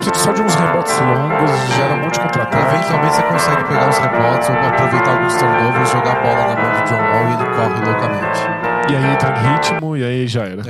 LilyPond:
<<
  \new Staff \with { instrumentName = "Pipe organ" } { \time 4/4 \key f \major \tempo 4 = 73 << { r8 f''8 e''8 f''16 a''16 g''8 f''8 e''8. d''16 | e''8 f''16 e''16 d''8. e''16 f''8. g''16 f''4 | e''4 gis''4 a''4 g''16 f''16 e''16 g''16 | } \\ { a'4 g'8 a'8 bes'16 c''16 d''16 c''16 bes'16 g'16 a'16 bes'16 | c''8 a'8 bes'8 a'16 g'16 f'4 a'16 bes'16 c''16 d''16 | b'8 a'8 gis'8 b'16 d''16 c''8 bes'8 a'8. g'16 | } >> }
  \new Staff \with { instrumentName = "Pipe organ" } { \clef bass \time 4/4 \key f \major <f, f>8 <e, e>8 <d, d>8 <c, c>8 <bes,, bes,>8 <bes,, bes,>8 <c, c>8 <d, d>8 | <e, e>8 <c, c>8 <bes,, bes,>4 <a,, a,>8 <d, d>8 <c, c>4 | <gis,, gis,>8 <a,, a,>8 <b,, b,>8 <gis,, gis,>8 <a,, a,>8 <bes,, bes,>8 <c, c>8 <d, d>8 | }
>>